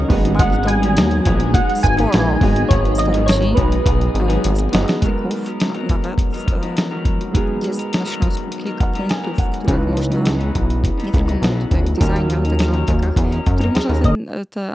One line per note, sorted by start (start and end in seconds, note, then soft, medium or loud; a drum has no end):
0.00 0.10 D#3 medium
0.00 0.12 C#4 medium
0.00 0.09 D#4 medium
0.00 0.10 D#4 medium
0.00 0.11 F#4 medium
0.00 2.37 F#4 medium
0.00 0.12 A#4 medium
0.00 0.13 D#5 medium
0.08 0.99 G#1 medium
0.08 0.37 F#3 medium
0.08 4.98 G#3 medium
0.08 2.36 B3 medium
0.08 0.38 B3 medium
0.08 2.37 D#4 medium
0.08 4.98 D#4 medium
0.08 0.39 D#4 medium
0.08 2.38 F#4 medium
0.08 0.40 G#4 medium
0.08 2.38 G#4 medium
0.08 4.98 B4 loud
0.08 kick medium
0.08 open hi-hat medium
0.13 2.39 D#5 medium
0.25 closed hi-hat medium
0.39 0.82 F#3 medium
0.39 0.82 B3 medium
0.39 0.82 D#4 medium
0.39 0.81 G#4 medium
0.39 0.69 F#5 loud
0.39 kick loud
0.39 closed hi-hat loud
0.67 1.57 G#5 loud
0.67 closed hi-hat loud
0.82 1.25 G#2 medium
0.82 1.25 D#3 medium
0.82 1.25 F#3 medium
0.82 1.25 B3 medium
0.82 1.26 D#4 medium
0.82 1.26 G#4 medium
0.82 closed hi-hat medium
0.97 1.20 D#2 medium
0.97 snare loud
0.97 closed hi-hat medium
1.11 closed hi-hat soft
1.25 1.60 A#1 medium
1.25 1.55 G#2 medium
1.25 1.55 D#3 medium
1.25 1.53 F#3 medium
1.25 1.54 B3 medium
1.25 1.55 D#4 medium
1.25 1.55 G#4 medium
1.25 kick medium
1.25 closed hi-hat medium
1.40 closed hi-hat medium
1.54 1.97 F#3 medium
1.54 1.97 B3 medium
1.54 1.97 D#4 medium
1.54 1.96 G#4 medium
1.54 1.84 F#5 loud
1.54 kick loud
1.54 closed hi-hat medium
1.70 closed hi-hat soft
1.83 2.07 G#1 loud
1.83 2.73 G#5 loud
1.83 kick medium
1.83 closed hi-hat medium
1.98 2.42 G#2 medium
1.98 2.42 D#3 medium
1.98 2.40 F#3 medium
1.98 2.40 B3 medium
1.98 2.41 D#4 medium
1.98 2.41 G#4 medium
1.98 closed hi-hat medium
2.13 2.37 A#1 loud
2.13 snare loud
2.13 closed hi-hat medium
2.39 2.65 G#1 medium
2.39 2.68 F#3 medium
2.39 4.68 B3 medium
2.39 2.69 B3 medium
2.39 4.69 D#4 medium
2.39 2.70 D#4 medium
2.39 4.69 F#4 medium
2.39 4.99 G#4 medium
2.39 4.70 G#4 medium
2.39 kick loud
2.39 open hi-hat medium
2.43 2.70 G#4 medium
2.43 4.70 D#5 medium
2.56 closed hi-hat soft
2.69 3.54 G#1 loud
2.69 3.12 F#3 medium
2.69 3.12 B3 medium
2.69 3.12 D#4 medium
2.69 3.12 G#4 medium
2.69 2.96 C#5 medium
2.69 kick loud
2.69 closed hi-hat loud
2.85 closed hi-hat soft
2.98 3.29 D#5 medium
2.98 closed hi-hat medium
3.13 3.54 G#2 medium
3.13 3.55 D#3 medium
3.13 3.54 F#3 medium
3.13 3.55 B3 medium
3.13 3.55 D#4 medium
3.13 3.55 G#4 medium
3.13 closed hi-hat medium
3.26 3.57 C#5 medium
3.26 snare loud
3.26 closed hi-hat medium
3.42 closed hi-hat soft
3.55 3.81 B1 medium
3.55 3.85 G#2 medium
3.55 3.86 D#3 medium
3.55 3.83 F#3 medium
3.55 3.84 B3 medium
3.55 3.84 D#4 medium
3.55 3.85 G#4 medium
3.55 4.39 B4 medium
3.55 kick medium
3.55 closed hi-hat medium
3.72 closed hi-hat medium
3.84 4.09 B1 loud
3.84 4.28 F#3 medium
3.84 4.27 B3 medium
3.84 4.27 D#4 medium
3.84 4.27 G#4 medium
3.84 kick loud
3.84 closed hi-hat medium
4.01 closed hi-hat soft
4.14 4.38 G#1 medium
4.14 closed hi-hat medium
4.28 4.73 G#2 medium
4.28 4.73 D#3 medium
4.28 4.70 F#3 medium
4.28 4.71 B3 medium
4.28 4.72 D#4 medium
4.28 4.72 G#4 medium
4.28 closed hi-hat medium
4.44 4.68 G#1 loud
4.44 closed hi-hat medium
4.58 closed hi-hat soft
4.71 4.85 G1 medium
4.71 5.01 F#3 medium
4.71 5.00 B3 medium
4.71 5.01 B3 medium
4.71 5.02 D#4 medium
4.71 5.02 F#4 medium
4.71 5.02 G#4 medium
4.71 5.03 G#4 medium
4.71 5.03 D#5 medium
4.71 snare loud
4.71 closed hi-hat medium
4.88 snare loud
4.88 closed hi-hat medium
5.00 5.45 G#2 medium
5.00 5.45 D#3 medium
5.00 5.46 F#3 medium
5.00 7.30 G#3 medium
5.00 7.30 B3 medium
5.00 5.46 B3 medium
5.00 5.45 D#4 medium
5.00 7.31 F#4 medium
5.00 5.44 A#4 medium
5.00 kick loud
5.00 closed hi-hat medium
5.05 7.32 A#4 medium
5.31 closed hi-hat medium
5.45 5.74 F#3 soft
5.45 5.74 B3 soft
5.45 5.73 D#4 soft
5.45 5.73 A#4 medium
5.45 closed hi-hat soft
5.60 snare medium
5.60 closed hi-hat medium
5.74 6.33 G#2 medium
5.74 6.92 D#3 medium
5.74 6.33 F#3 medium
5.74 6.34 B3 medium
5.74 6.33 D#4 medium
5.74 6.31 A#4 medium
5.74 closed hi-hat soft
5.89 kick medium
5.89 closed hi-hat medium
6.04 closed hi-hat soft
6.18 kick medium
6.18 closed hi-hat medium
6.33 6.63 F#3 soft
6.33 6.62 B3 soft
6.33 6.62 D#4 medium
6.33 6.60 A#4 soft
6.33 closed hi-hat soft
6.48 kick medium
6.48 closed hi-hat medium
6.62 6.91 F#3 soft
6.62 6.90 B3 soft
6.62 6.90 D#4 medium
6.62 6.90 A#4 medium
6.62 closed hi-hat soft
6.77 snare loud
6.77 closed hi-hat medium
6.91 7.33 G#2 medium
6.91 7.33 D#3 medium
6.91 7.33 F#3 medium
6.91 7.33 B3 medium
6.91 7.34 D#4 medium
6.91 7.34 A#4 medium
7.05 kick medium
7.05 closed hi-hat medium
7.21 closed hi-hat soft
7.32 7.78 G#2 medium
7.32 7.78 D#3 medium
7.32 7.78 F#3 medium
7.32 9.62 G#3 medium
7.32 9.63 B3 medium
7.32 7.78 B3 medium
7.32 7.77 D#4 medium
7.32 9.64 F#4 medium
7.32 7.76 A#4 medium
7.32 kick loud
7.32 closed hi-hat medium
7.37 9.65 G#4 medium
7.64 closed hi-hat medium
7.78 8.05 F#3 soft
7.78 8.06 B3 soft
7.78 8.05 D#4 medium
7.78 8.05 A#4 medium
7.78 closed hi-hat soft
7.93 snare medium
7.93 closed hi-hat medium
8.06 8.66 G#2 medium
8.06 9.24 D#3 medium
8.06 8.65 F#3 medium
8.06 8.66 B3 medium
8.06 8.65 D#4 medium
8.06 8.64 A#4 medium
8.06 closed hi-hat soft
8.22 kick medium
8.22 closed hi-hat medium
8.37 closed hi-hat soft
8.52 closed hi-hat medium
8.65 8.95 F#3 soft
8.65 8.94 B3 soft
8.65 8.94 D#4 medium
8.65 8.93 A#4 medium
8.65 closed hi-hat soft
8.80 9.07 F#5 medium
8.80 kick medium
8.80 closed hi-hat medium
8.94 9.23 F#3 soft
8.94 9.23 B3 soft
8.94 9.22 D#4 soft
8.94 9.22 A#4 medium
8.94 closed hi-hat soft
9.09 9.37 G#5 medium
9.09 snare medium
9.09 closed hi-hat medium
9.23 9.68 G#2 medium
9.23 9.66 D#3 medium
9.23 9.67 F#3 medium
9.23 9.66 B3 medium
9.23 9.67 D#4 medium
9.23 9.67 A#4 medium
9.38 9.66 F#5 medium
9.38 kick medium
9.38 closed hi-hat medium
9.54 closed hi-hat soft
9.65 10.51 C#2 loud
9.65 10.11 C#3 medium
9.65 11.96 E3 medium
9.65 10.10 E3 medium
9.65 10.10 B3 medium
9.65 11.96 C#4 medium
9.65 10.09 D#4 medium
9.65 11.97 D#4 medium
9.65 kick loud
9.65 closed hi-hat medium
9.71 11.98 B4 medium
9.97 closed hi-hat medium
10.10 10.38 E3 soft
10.10 10.38 B3 soft
10.10 10.37 D#4 soft
10.10 closed hi-hat medium
10.25 snare loud
10.25 closed hi-hat medium
10.39 10.98 C#3 medium
10.39 10.98 E3 medium
10.39 10.98 B3 medium
10.39 10.97 D#4 medium
10.39 closed hi-hat soft
10.55 10.90 B1 medium
10.55 kick medium
10.55 closed hi-hat medium
10.70 closed hi-hat soft
10.84 kick medium
10.84 closed hi-hat medium
10.98 11.27 E3 soft
10.98 11.27 B3 medium
10.98 11.25 D#4 soft
10.98 closed hi-hat soft
11.14 11.37 C#2 medium
11.14 kick medium
11.14 closed hi-hat medium
11.26 11.54 E3 soft
11.26 11.54 B3 soft
11.26 11.54 D#4 medium
11.26 closed hi-hat soft
11.42 11.65 B1 loud
11.42 snare loud
11.42 closed hi-hat medium
11.55 12.00 C#3 medium
11.55 12.00 E3 medium
11.55 12.00 B3 medium
11.55 12.00 D#4 medium
11.71 11.95 D2 medium
11.71 kick medium
11.71 closed hi-hat medium
11.86 closed hi-hat soft
11.98 12.84 D#2 loud
11.98 12.44 D#3 medium
11.98 13.70 F#3 medium
11.98 12.44 F#3 medium
11.98 13.71 C#4 medium
11.98 12.44 C#4 medium
11.98 13.72 D#4 medium
11.98 12.43 D#4 medium
11.98 12.43 A#4 medium
11.98 kick loud
11.98 closed hi-hat loud
12.03 13.73 A#4 medium
12.16 closed hi-hat soft
12.30 closed hi-hat medium
12.44 12.72 C#4 soft
12.44 12.72 D#4 soft
12.44 12.72 A#4 medium
12.44 closed hi-hat soft
12.59 snare medium
12.59 closed hi-hat medium
12.73 13.36 D#3 medium
12.73 13.32 F#3 medium
12.73 13.32 C#4 medium
12.73 13.32 D#4 medium
12.73 13.30 A#4 medium
12.73 closed hi-hat soft
12.88 13.11 D#2 medium
12.88 kick medium
12.88 closed hi-hat medium
13.02 closed hi-hat soft
13.16 13.40 E2 medium
13.16 kick medium
13.16 closed hi-hat medium
13.31 13.60 C#4 soft
13.31 13.59 D#4 soft
13.31 13.58 A#4 medium
13.31 closed hi-hat soft
13.46 13.70 F#2 medium
13.46 kick medium
13.46 closed hi-hat medium
13.59 13.89 C#4 soft
13.59 13.88 D#4 soft
13.59 13.88 A#4 medium
13.59 closed hi-hat soft
13.75 13.81 D#2 soft
13.75 13.89 G#4 soft
13.75 snare medium
13.75 closed hi-hat medium
13.89 14.06 D#2 medium
13.89 14.15 D#3 medium
13.89 14.15 F#3 medium
13.89 14.15 C#4 medium
13.89 14.15 D#4 medium
13.89 14.15 A#4 medium
13.89 closed hi-hat soft
14.04 14.15 D#3 medium
14.04 14.15 D#5 medium
14.04 kick medium
14.04 closed hi-hat medium